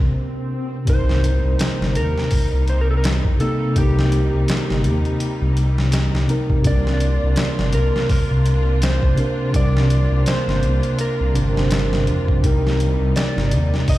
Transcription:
Already playing: string section A#3 D4 F4, tine electric piano D4 A#4, electric slide guitar A#4, swell
0.00 detuned saw bass C2, kick
0.85 detuned saw bass C2, tine electric piano C3 C4 D#4, string section C3 G3 A#3 D#4, kick, closed hi-hat, impact
0.89 tine electric piano A#4, electric slide guitar C5
1.09 snare
1.24 closed hi-hat
1.45 detuned saw bass C2
1.59 snare, closed hi-hat
1.82 detuned saw bass G1, snare
1.95 detuned saw bass D#2, electric slide guitar A#4, closed hi-hat
2.18 snare
2.31 kick, open hi-hat
2.53 detuned saw bass C2
2.68 electric slide guitar C5, closed hi-hat
2.81 electric slide guitar A#4
2.91 electric slide guitar A4
2.97 electric slide guitar A#4
3.04 snare, closed hi-hat
3.25 detuned saw bass C2, kick
3.39 tine electric piano C3 A#3 C4 D#4, electric slide guitar A4, closed hi-hat
3.74 detuned saw bass C2, tine electric piano C3 C4, electric slide guitar G4, kick, closed hi-hat
3.79 tine electric piano D#4 A#4
3.99 snare
4.12 closed hi-hat
4.34 detuned saw bass C2
4.48 snare, closed hi-hat
4.70 detuned saw bass G1, snare
4.84 detuned saw bass D#2, closed hi-hat
5.05 closed hi-hat
5.20 closed hi-hat
5.42 detuned saw bass C2
5.57 closed hi-hat
5.78 snare
5.92 snare, closed hi-hat
6.14 detuned saw bass C2, snare
6.27 tine electric piano C3 C4 D#4 A#4, closed hi-hat
6.50 kick
6.62 detuned saw bass C2, tine electric piano C3 C4 D4, string section C3 D4 F4, kick, closed hi-hat
6.67 tine electric piano A#4, electric slide guitar D5
6.87 snare
7.00 closed hi-hat
7.24 detuned saw bass C2
7.36 snare, closed hi-hat
7.59 detuned saw bass G1, snare
7.73 detuned saw bass C2, electric slide guitar A#4, closed hi-hat
7.96 snare
8.09 electric slide guitar A#4, kick, open hi-hat
8.31 detuned saw bass C2
8.46 closed hi-hat
8.82 electric slide guitar C5, snare, closed hi-hat
9.03 detuned saw bass C2, kick
9.16 tine electric piano C3 C4 D4 A#4, closed hi-hat
9.51 detuned saw bass C2, tine electric piano C3 C4 D4, kick, closed hi-hat
9.56 tine electric piano A#4, electric slide guitar D5
9.77 snare
9.90 closed hi-hat
10.12 detuned saw bass C2
10.26 electric slide guitar C5, snare, closed hi-hat
10.48 detuned saw bass G1, snare
10.63 detuned saw bass C2, closed hi-hat
10.83 closed hi-hat
10.99 electric slide guitar A#4, closed hi-hat
11.20 detuned saw bass C2
11.33 detuned saw bass G1, tine electric piano C3 C4 D4 A#4, closed hi-hat
11.53 detuned saw bass G1, tine electric piano C3 C4 D4, snare
11.59 tine electric piano C5
11.71 snare, closed hi-hat
11.93 snare
12.07 detuned saw bass F2, closed hi-hat
12.28 kick
12.41 detuned saw bass C2, tine electric piano C3 C4 D#4, string section G3 D#4, kick, closed hi-hat
12.46 tine electric piano A#4
12.67 snare
12.80 closed hi-hat
13.01 detuned saw bass C2
13.16 electric slide guitar D5, snare, closed hi-hat
13.37 detuned saw bass G1, snare
13.51 detuned saw bass D#2, closed hi-hat
13.74 snare
13.88 electric slide guitar D#5, kick, open hi-hat

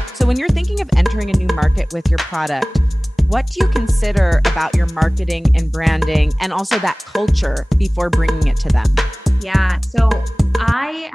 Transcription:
0.08 shaker
0.21 808-style bass B1, closed hi-hat, shaker
0.36 shaker
0.49 808-style bass B1, kick, shaker
0.64 shaker
0.77 closed hi-hat, shaker
0.92 808-style bass A#1, kick, shaker
1.06 cross-stick, shaker
1.21 shaker
1.34 808-style bass B1, kick, closed hi-hat, shaker
1.49 cross-stick, shaker
1.62 808-style bass F#1, kick, shaker
1.78 shaker
1.91 closed hi-hat, shaker
2.06 kick, shaker
2.19 clap, shaker
2.34 shaker
2.47 closed hi-hat, shaker
2.62 cross-stick, shaker
2.75 808-style bass G#1, kick, shaker
2.91 shaker
3.04 closed hi-hat, shaker
3.19 808-style bass G#1, kick, shaker
3.32 shaker
3.47 shaker
3.60 808-style bass G#1, cross-stick, closed hi-hat, shaker
3.76 cross-stick, shaker
3.89 808-style bass E1, shaker
4.04 shaker
4.17 kick, closed hi-hat, shaker
4.32 808-style bass F#1, shaker
4.45 cross-stick, clap, shaker
4.61 shaker
4.73 808-style bass B1, closed hi-hat, shaker
4.88 shaker
5.02 808-style bass B1, kick, shaker
5.17 shaker
5.30 closed hi-hat, shaker
5.45 808-style bass A#1, kick, shaker
5.58 shaker
5.74 shaker
5.87 808-style bass B1, kick, closed hi-hat, shaker
6.02 cross-stick, shaker
6.15 808-style bass F#1, kick, shaker
6.30 shaker
6.44 closed hi-hat, shaker
6.59 shaker
6.72 clap, shaker
6.87 shaker
7.00 closed hi-hat, shaker
7.15 cross-stick, shaker
7.28 808-style bass G#1, kick, shaker
7.43 shaker
7.57 closed hi-hat, shaker
7.72 808-style bass G#1, kick, shaker
7.85 shaker
8.00 shaker
8.13 808-style bass G#1, cross-stick, closed hi-hat, shaker
8.28 cross-stick, shaker
8.42 808-style bass E1, shaker
8.56 shaker
8.70 kick, closed hi-hat, shaker
8.85 808-style bass F#1, shaker
8.98 cross-stick, clap, shaker
9.13 shaker
9.26 808-style bass B1, closed hi-hat, shaker
9.41 shaker
9.55 808-style bass B1, kick, shaker
9.70 shaker
9.83 closed hi-hat, shaker
9.98 808-style bass A#1, kick, shaker
10.11 cross-stick, shaker
10.26 shaker
10.39 808-style bass B1, kick, closed hi-hat, shaker
10.55 cross-stick, shaker
10.68 808-style bass F#1, kick, shaker

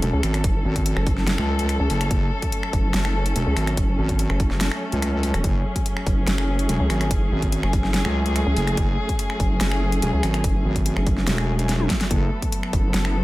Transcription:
Already playing: string section F#3 A3 C#4 A4, impact
0.02 wobble bass E1, closed hi-hat
0.13 wobble bass C#2
0.23 wobble bass G#1, finger snap, open hi-hat
0.34 finger snap, closed hi-hat
0.44 wobble bass F#1, kick, closed hi-hat
0.65 wobble bass G#1
0.76 kick, closed hi-hat
0.86 closed hi-hat
0.97 wobble bass F#1, finger snap
1.07 kick, open hi-hat
1.17 snare
1.27 snare, closed hi-hat
1.38 wobble bass C#2, finger snap
1.59 closed hi-hat
1.69 finger snap, closed hi-hat
1.80 wobble bass C#2
1.90 wobble bass F#1, open hi-hat
2.01 finger snap, closed hi-hat
2.11 wobble bass F#1, kick, closed hi-hat
2.42 kick, closed hi-hat
2.52 closed hi-hat
2.63 finger snap
2.73 wobble bass F#1, kick, open hi-hat
2.94 wobble bass F#1, snare, closed hi-hat
3.05 finger snap
3.26 closed hi-hat
3.36 wobble bass E1, closed hi-hat
3.47 wobble bass C#2
3.57 wobble bass G#1, finger snap, open hi-hat
3.67 finger snap, closed hi-hat
3.77 wobble bass F#1, kick, closed hi-hat
3.98 wobble bass G#1
4.09 kick, closed hi-hat
4.19 closed hi-hat
4.30 wobble bass F#1, finger snap
4.40 kick, open hi-hat
4.51 wobble bass F#1, snare
4.61 snare, closed hi-hat
4.72 finger snap
4.92 wobble bass C#2, closed hi-hat
5.02 finger snap, closed hi-hat
5.23 open hi-hat
5.34 wobble bass E1, finger snap, closed hi-hat
5.44 wobble bass F#1, string section G#4, kick, closed hi-hat
5.76 kick, closed hi-hat
5.86 closed hi-hat
5.97 finger snap
6.07 wobble bass F#1, kick, open hi-hat
6.27 wobble bass F#1, snare, closed hi-hat
6.38 finger snap
6.59 closed hi-hat
6.69 wobble bass E1, closed hi-hat
6.80 wobble bass C#2
6.90 wobble bass G#1, finger snap, open hi-hat
7.01 finger snap, closed hi-hat
7.11 wobble bass F#1, kick, closed hi-hat
7.32 wobble bass G#1
7.42 kick, closed hi-hat
7.52 closed hi-hat
7.63 wobble bass F#1, finger snap
7.73 kick, open hi-hat
7.84 snare
7.94 snare, closed hi-hat
8.05 wobble bass C#2, finger snap
8.26 closed hi-hat
8.36 finger snap, closed hi-hat
8.47 wobble bass C#2
8.57 wobble bass F#1, open hi-hat
8.67 finger snap, closed hi-hat
8.77 wobble bass F#1, kick, closed hi-hat
9.09 kick, closed hi-hat
9.19 closed hi-hat
9.30 finger snap
9.40 wobble bass F#1, kick, open hi-hat
9.61 wobble bass F#1, snare, closed hi-hat
9.72 finger snap
9.92 closed hi-hat
10.02 wobble bass E1, closed hi-hat
10.13 wobble bass C#2
10.23 wobble bass G#1, finger snap, open hi-hat
10.34 finger snap, closed hi-hat
10.44 wobble bass F#1, kick, closed hi-hat
10.65 wobble bass G#1
10.76 kick, closed hi-hat
10.86 closed hi-hat
10.97 wobble bass F#1, finger snap
11.07 kick, open hi-hat
11.17 snare
11.27 wobble bass E1, snare, closed hi-hat
11.38 finger snap
11.59 closed hi-hat
11.69 snare, closed hi-hat
11.80 high tom
11.90 kick, snare, open hi-hat
12.01 snare, closed hi-hat
12.11 wobble bass F#1, string section B3 A4, kick, closed hi-hat
12.42 kick, closed hi-hat
12.52 closed hi-hat
12.63 finger snap
12.73 wobble bass F#1, kick, open hi-hat
12.94 wobble bass F#1, snare, closed hi-hat
13.05 finger snap

